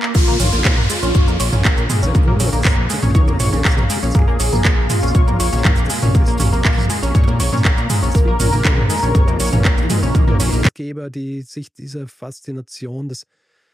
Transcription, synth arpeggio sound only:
0.03 A#3
0.15 A#3 A#4
0.28 A#3 A#4
0.40 C#4 C#5
0.53 A#3 A#4
0.65 A#3 A#4
0.78 A#3 A#4
0.90 G#3 G#4
1.03 C#4 C#5
1.15 C#5 C#6
1.28 A#3 A#4
1.40 C#5 C#6
1.53 C#4 C#5
1.65 A#3 A#4
1.78 A#3 A#4
1.90 G#3 G#4
2.03 C#4 C#5
2.15 A#3 A#4
2.28 A#3 A#4
2.40 C#4 C#5
2.53 A#3 A#4
2.65 A#3 A#4
2.78 A#3 A#4
2.90 G#3 G#4
3.03 C#4 C#5
3.15 C#5 C#6
3.28 A#3 A#4
3.40 C#5 C#6
3.53 C#4 C#5
3.65 A#3 A#4
3.78 A#3 A#4
3.90 G#3 G#4
4.03 C#4 C#5
4.15 A#3 A#4
4.28 A#3 A#4
4.40 C#4 C#5
4.53 A#3 A#4
4.65 A#3 A#4
4.78 A#3 A#4
4.90 G#3 G#4
5.03 C#4 C#5
5.15 C#5 C#6
5.28 A#3 A#4
5.40 C#5 C#6
5.53 C#4 C#5
5.65 A#3 A#4
5.78 A#3 A#4
5.90 G#3 G#4
6.03 C#4 C#5
6.15 A#3 A#4
6.27 A#3 A#4
6.40 C#4 C#5
6.53 A#3 A#4
6.65 A#3 A#4
6.78 A#3 A#4
6.90 G#3 G#4
7.03 C#4 C#5
7.15 C#5 C#6
7.28 A#3 A#4
7.40 C#5 C#6
7.53 C#4 C#5
7.65 A#3 A#4
7.78 A#3 A#4
7.90 G#3 G#4
8.03 C#4 C#5
8.15 A#3 A#4
8.28 A#3 A#4
8.40 C#4 C#5
8.53 A#3 A#4
8.65 A#3 A#4
8.78 A#3 A#4
8.90 G#3 G#4
9.03 C#4 C#5
9.15 C#5 C#6
9.28 A#3 A#4
9.40 C#5 C#6
9.53 C#4 C#5
9.65 A#3 A#4
9.78 A#3 A#4
9.90 G#3 G#4
10.03 C#4 C#5
10.15 A#3 A#4
10.28 A#3 A#4
10.40 C#4 C#5
10.52 A#3 A#4
10.65 A#3 A#4

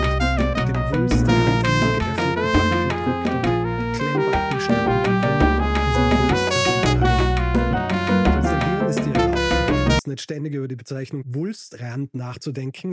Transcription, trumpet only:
Already playing: D#5
0.20 F5
0.38 D5
0.55 D#5
0.75 D#5
1.29 A#4
1.64 C5
2.00 A4
2.19 A#4
2.36 C5
2.91 G#4
3.28 G4
3.46 G#4
3.65 A#4
4.00 C5
4.18 A#4
4.54 G4
4.70 G4
4.88 F4
5.07 G4
5.60 G#4
6.33 B4
6.51 C#5
6.86 G#4
7.04 F#4
7.40 F4
7.57 F4
7.75 D#4
7.92 F4
8.47 G4
9.18 A4
9.36 B4
9.71 C#5
9.90 A#4

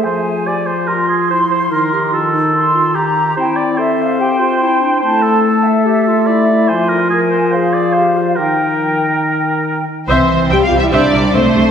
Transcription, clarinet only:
Already playing: G#4
0.46 G4
0.88 F4
1.30 E4
1.71 D#4
1.93 G4
2.14 F4
2.34 D#4
2.54 D#4
2.75 F4
2.96 G4
3.38 E4
3.79 A4
4.20 G4
4.40 F4
4.61 E4
4.81 D4
5.02 E4
5.45 A4
5.86 G4
6.08 F4
6.28 E4
6.50 E4
6.72 F4
7.14 A#4
7.56 G#4
7.98 G4
8.17 F4
8.40 D#4

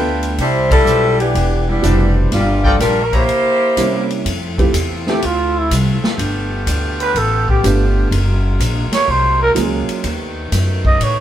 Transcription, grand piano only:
Already playing: A3 B3 D4 F4
1.82 B2 G3 D4 E4
3.77 C3 G3 A#3 C#4 E4
4.58 A3 C4 E4 F4 G4
5.07 A3 C4 E4 F4 A4
7.63 A3 B3 D4 F4 G4
9.55 F#3 A#3 C#4 F4 G#4

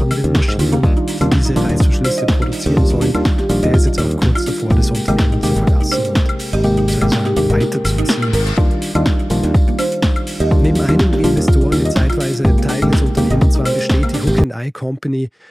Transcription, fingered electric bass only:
0.24 D#2
0.48 G#2
0.59 D#2
0.83 D#2
1.21 D#2
1.56 A#1
1.69 D#2
2.66 D#2
3.15 D#2
3.50 A#1
3.63 D#2
3.98 D#2
4.22 A#1
4.71 G#1
5.08 G#1
5.43 D#2
5.56 G#1
6.53 G#1
7.02 G#1
7.37 D#2
7.50 G#1
7.85 G#1
8.33 G#1
8.58 D#2
8.95 D#2
9.30 A#1
9.44 D#2
10.40 D#2
10.89 D#2
11.24 A#1
11.37 D#2
11.72 D#2
11.96 A#1
12.45 G#1
12.82 G#1
13.17 D#2
13.30 G#1
14.27 G#1

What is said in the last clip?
an den Maschinen, die diese Reißverschlüsse produzieren sollen, der ist jetzt auch kurz davor, das Unternehmen zu verlassen und wie soll ich sagen, weiterzuziehen. Neben einigen Investoren, die zeitweise Teil des Unternehmens waren, besteht die Hook and Eye Company